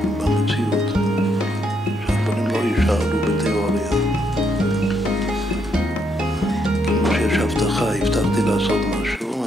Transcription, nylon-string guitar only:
Already playing: D#3 G#3 C#4 D#4 G#4
0.26 G#3 C#4 D#4 G#4
0.49 muted nylon-string guitar stroke
0.72 G#3 C#4 D#4 G#4
0.94 G#3 C#4 D#4 G#4
1.40 G#3 C4 F4
2.08 C4 F4
2.32 muted nylon-string guitar stroke
2.54 C4 F4
2.77 G#3 C4 F4
3.23 D#3 G#3 C#4 D#4 G#4
3.91 G#3 C#4 D#4 G#4
4.14 muted nylon-string guitar stroke
4.36 G#3 C#4 D#4 G#4
4.59 G#3 C#4 D#4 G#4
5.05 G#3 C4 F4
5.73 C4 F4
5.97 muted nylon-string guitar stroke
6.19 C4 F4
6.42 G#3 C4 F4
6.88 D#3 G#3 C#4 D#4 G#4
7.56 G#3 C#4 D#4 G#4
7.78 muted nylon-string guitar stroke
8.01 G#3 C#4 D#4 G#4
8.24 G#3 C#4 D#4 G#4
8.69 G#3 C4 F4

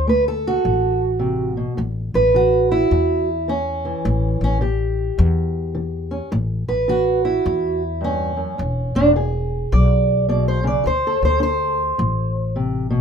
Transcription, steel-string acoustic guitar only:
0.07 A3 B4
0.28 A4
0.47 F#4
0.64 A2
1.19 C3
1.57 B2
1.77 A2
2.15 B4
2.34 E3 F#4
2.72 E4
2.92 E2
3.48 E3 C#4
3.85 E3
4.05 A2
4.44 C#4
4.61 E3 G4
5.18 E2
5.75 E3
6.11 C#4
6.32 A2
6.69 B4
6.88 E3 F#4
7.25 E4
7.46 E2
8.01 G2 C#4
8.36 F#2
8.58 E2
8.96 D4
9.16 E3 G#4
9.72 E2 D5
10.29 B2 D5
10.48 C5
10.64 C#3 D5
10.84 D3 C5
11.07 A4
11.25 C5
11.40 D4 C5
11.98 A2
12.56 C3
12.90 B2

